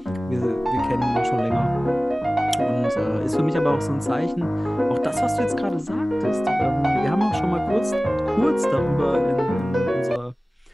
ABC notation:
X:1
M:4/4
L:1/8
Q:"Swing" 1/4=165
K:Dbmix
V:1 name="Grand piano"
z3 =a b _a g e | f A c e (3f g f e d | c E A c B z3 | z A c e f c z2 |
z B e g f g =g a | g f e d =c A B c | c B c =A B c d =d |]
V:2 name="Grand piano"
G,,2 [B,_FG] z [D,,D,]2 [B,FG] z | [D,,F,]2 [CDF] z A,,,2 [CDF] z | A,,,2 [CDF] z [A,,,A,,]2 [CDF] z | [A,,,A,,]2 [CDF] z A,,,2 [CDF] z |
A,,2 [A,=CG] z E,,2 [A,CG] z | E,,2 [A,=CG] z E,,2 [A,CG] z | [D,,F,]2 [CDF] z [G,,B,]2 [B,_FG] z |]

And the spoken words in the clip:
Wir, wir kennen ihn schon länger. Und äh, ist für mich aber auch so ein Zeichen, auch das, was du jetzt gerade sagtest. Ähm, wir haben auch schon mal kurz, kurz darüber in, in unserer